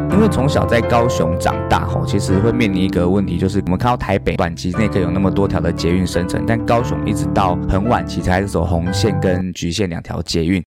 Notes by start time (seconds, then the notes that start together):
Already playing: D2 F#3 A3 C#4 F#4 C#5 E5 F#5
0.10 F1 F2 D5
0.28 A3
0.48 C4
0.65 E4
0.81 C4 F4 A4 C5
0.97 A3
1.15 C3
1.32 C4
1.51 E4 F4 A4
1.70 C4
1.89 C3
2.10 A3
2.27 C2 G3 D4
2.32 E4 G4 A#4
4.74 D2 F#4 D5
4.98 A2
5.21 F#3
5.45 A3
5.68 C#4
5.78 E4 C#5
5.88 A3
6.13 C#4 D4 B4
6.36 A3
6.59 A2
6.79 D2 C#4 A4
7.02 A2
7.24 F#3
7.48 A3
7.75 C#4
7.85 A4 E5
7.97 A3
8.19 C#4
8.42 A3
8.65 A2
8.86 G2 B4 G5
9.07 D3
9.31 F#3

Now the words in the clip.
因为从小在高雄长大吼，其实会面临一个问题，就是我们看到台北短期内可以有那么多条的捷运生成，但高雄一直到很晚期才走红线跟橘线两条捷运。